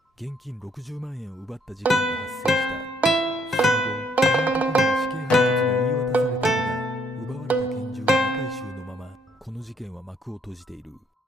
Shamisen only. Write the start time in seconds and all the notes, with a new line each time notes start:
Already playing: A3
1.86 B3
2.21 A3
2.45 C4
3.03 E4
3.59 B3
4.18 C4
4.26 C4
4.34 C4
4.38 C4
4.47 C4
4.55 C4
4.61 C4
4.75 C4
5.32 B3
6.15 B3
6.43 A3
7.50 B3
8.08 C4